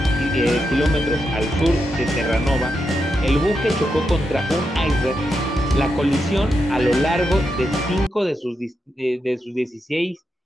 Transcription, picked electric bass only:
X:1
M:4/4
L:1/8
Q:"Swing" 1/4=149
K:C
V:1 name="Picked electric bass" clef=bass
G,,, G,,, B,,, B,,, D,, D,, B,,, B,,, | G,,, G,,, C,, C,, E,, E,, F,, B,,, | C,, C,, E,, E,, G,, G,, E,, F,,, | G,,, G,,, C,, C,, E,, E,, F,, F,, |
G,,, G,,, B,,, B,,, D,, D,, B,,, B,,, |]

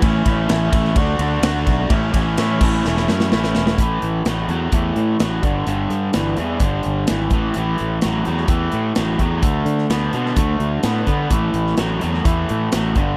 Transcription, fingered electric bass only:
X:1
M:4/4
L:1/8
Q:1/4=128
K:A
V:1 name="Fingered electric bass" clef=bass
A,,, A,,, A,,, A,,, D,, D,, D,, B,,, | A,,, A,,, A,, A,,, E,,, F,, A,,, E,,, | A,,, A,,, A,,, E,, E,, A,, A,,, =G,,, | =G,,, =G,, G,,, E,, G,,, G,,, ^G,,, A,,, |
A,,, A,,, A,,, E,, E,, A,, A,,, E,, | D,, D, D,, B,, D,, D,, A,, D, | A,,, A,,, A,,, E,, E,, A,, A,,, =G,,, |]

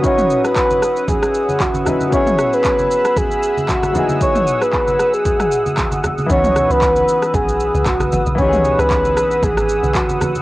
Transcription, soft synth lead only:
X:1
M:4/4
L:1/16
Q:"Swing 16ths" 1/4=115
K:C#m
V:1 name="Soft synth lead"
c3 B4- B G4 F3 z | c3 B4- B G4 F3 z | c3 B3 B G6- G z2 | c3 B4- B G4 F3 z |
c3 B4- B G4 F3 z |]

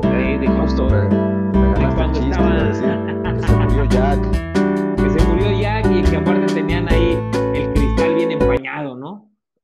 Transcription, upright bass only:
X:1
M:4/4
L:1/8
Q:1/4=140
K:Amix
V:1 name="Upright bass" clef=bass
=C,, C,,3 G,, z2 C,, | =C,, C,,3 G,, z2 _B,,, | A,,, A,,,3 E,, z2 A,,, | A,,, A,,,3 E,, z2 A,,, |
A,,, A,,,3 A,,, z2 A,,, |]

